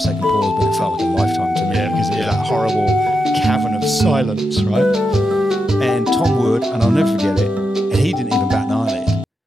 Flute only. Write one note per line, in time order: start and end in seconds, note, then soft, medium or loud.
0.22 0.44 B5 loud
0.42 0.99 A5 loud
0.98 1.19 G5 loud
1.17 1.74 F#5 medium
1.74 2.33 G5 medium
2.32 4.20 F#5 medium
4.76 4.96 B4 loud
4.95 5.14 A4 loud
5.13 5.52 G4 medium
5.51 5.69 F#4 medium
5.70 6.09 G4 medium
6.07 6.26 E4 medium
6.27 6.61 G4 medium
6.64 6.84 F#4 medium
6.83 7.19 E4 medium
7.20 7.39 D4 medium
7.38 8.13 G4 medium